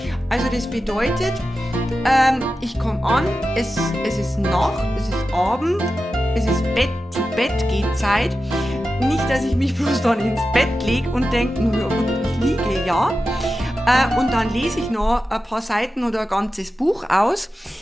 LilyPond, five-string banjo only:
\new Staff \with { instrumentName = "Five-string banjo" } { \time 4/4 \key f \major \tempo 4 = 177 r4 <c' f'>8 r4. <c' f'>8 r8 | r4 <bes d' f'>8 r4. <bes d' f'>8 r8 | r4 <c' e' g'>8 r4. <c' e' g'>8 r8 | r4 <c' e' g'>8 r4. <c' e' g'>8 r8 |
r4 <c' f'>8 r4. <c' f'>8 r8 | r4 <c' f'>8 r4. <c' f'>8 r8 | r4 <c' e' g'>8 r4. <c' e' g'>8 r8 | r4 <c' f'>8 r4. <c' f'>8 r8 |
f'8 f'8 c'8 f'8 f'8 f'8 c'8 f'8 | c'8 f'8 f'8 f'8 f'8 f'8 f'8 f'8 | bes8 d'8 bes8 d'8 f'8 bes8 d'8 f'8 | }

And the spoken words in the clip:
Also das bedeutet, ähm, ich komme an, es, es ist Nacht, es ist Abend, es ist Bett zu Bett geht Zeit. Nicht, dass ich mich bloß dann ins Bett lege und denke, na ja gut, ich liege ja. Äh, und dann lese ich noch ein paar Seiten oder ein ganzes Buch aus.